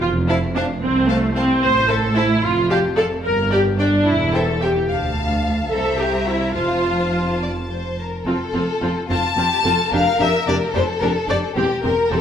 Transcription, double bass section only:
0.02 F1
0.82 C2
1.63 A1
2.44 F1
3.25 G1
4.07 E1
4.89 D2
5.72 C2
6.56 F1
8.26 F1
8.54 F1
8.82 F1
9.10 F1
9.37 F1
9.65 F1
9.92 F1
10.20 F1
10.47 F1
10.74 F1
11.02 F1
11.28 F1
11.56 E1
11.84 E1
12.12 E1

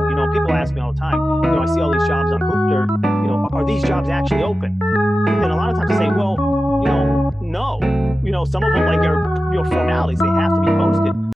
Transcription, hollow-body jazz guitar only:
0.48 E3 B3 D#4
1.43 E3 B3 D#4
3.03 F#3 B3 D4
3.83 F3 B3 D4
4.31 F#3 A3 E4 G#4
5.27 F#3 A3 E4 G#4
5.90 F#3 A3 E4 G#4
6.85 D#3 A3 C#4 F#4
7.82 F#3 A3 C4
8.76 E3 B3 D#4
9.71 E3 B3 D#4
10.67 E3 A#3 D4

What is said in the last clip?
You know, people ask me all the time, you know, I see all these jobs on Hoop you know, are these jobs actually open? And a lot of times I say, well, you know, no. You know, some of them like are you know formalities; they have to be posted.